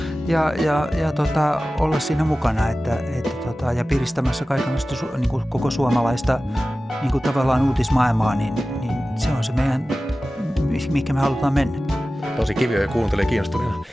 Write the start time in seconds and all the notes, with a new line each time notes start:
Already playing: D2 E3 F#3 C#4
0.25 closed hi-hat, muted conga, high conga
0.58 E4 F#4 C#5, snare, closed hi-hat
0.78 high conga, low conga
0.86 E5
0.91 E2 D5, kick, closed hi-hat, high conga
1.12 D3
1.24 C#3 A3 E4 E5, kick, closed hi-hat, high conga
1.58 C#3 A3 E4 G#5, closed hi-hat
1.78 kick
1.92 C#3 A3 E4 F#4 C#5 F#5, snare, closed hi-hat, high conga
2.13 D2, snare
2.26 D#2, open hi-hat, low conga
2.44 kick
2.58 E2 F#3 A3 D4 E5, kick, closed hi-hat
2.92 C#5, closed hi-hat, high conga
3.24 E4 A4 B4 D5, snare, closed hi-hat
3.45 high conga, low conga
3.59 E2, closed hi-hat, high conga
3.79 E3
3.91 B2 A3 D4, kick, closed hi-hat, high conga
4.25 B2 A3 D4, kick, closed hi-hat
4.51 C#5
4.56 E3 D4 E4 A4 D5, snare, closed hi-hat, muted conga, high conga
4.77 kick, snare
4.89 C#5, open hi-hat, low conga
5.24 A1, kick, closed hi-hat, muted conga
5.57 G#3 B3 C#4, closed hi-hat, high conga
5.89 C#4 G#4 B4 G#5, snare, closed hi-hat
6.10 high conga, low conga
6.24 B1, kick, closed hi-hat, high conga
6.44 A2
6.55 C#3 B3 E4 A5, kick, closed hi-hat, high conga
6.90 C#3 B3 E4 F#5, closed hi-hat, muted conga
7.10 kick
7.23 C#3 B3 C#4 E4 G#4 B4, snare, closed hi-hat, high conga
7.44 C#2
7.55 G#1 G#5, open hi-hat, muted conga, low conga
7.76 kick
7.88 A1 A5, kick, closed hi-hat, muted conga
8.22 G#3 B3 C#4 G#5, closed hi-hat, high conga
8.56 C#4 G#4 B4, snare, closed hi-hat
8.76 high conga, low conga
8.89 A1 F#5, closed hi-hat, muted conga, high conga, low conga
9.10 A2
9.22 C#3 B3 E4 E5, kick, snare, closed hi-hat, muted conga, high conga
9.57 C#3 B3 E4, kick, closed hi-hat, muted conga
9.89 C#3 B3 C#4 E4 G#4 B4 D5, snare, closed hi-hat, muted conga, high conga
10.09 kick, snare
10.22 C#5, open hi-hat, low conga
10.56 D2 E3 F#3 C#4, kick, closed hi-hat
10.89 closed hi-hat, high conga
11.22 E4 F#4 C#5 G#5, snare, closed hi-hat
11.42 high conga, low conga
11.55 E2 E3 F#3 C#4, kick, closed hi-hat, high conga
11.77 D3
11.89 C#3 A3 E4 A5, kick, snare, closed hi-hat, muted conga, high conga
12.23 C#3 A3 E4 F#5, closed hi-hat
12.42 kick
12.56 C#3 A3 E4 F#4 C#5, snare, closed hi-hat, high conga
12.76 D2, snare
12.88 D#2 G#5, open hi-hat, muted conga, low conga
13.08 kick
13.21 E2 F#3 A3 D4 A5, kick, closed hi-hat
13.54 B5, closed hi-hat, high conga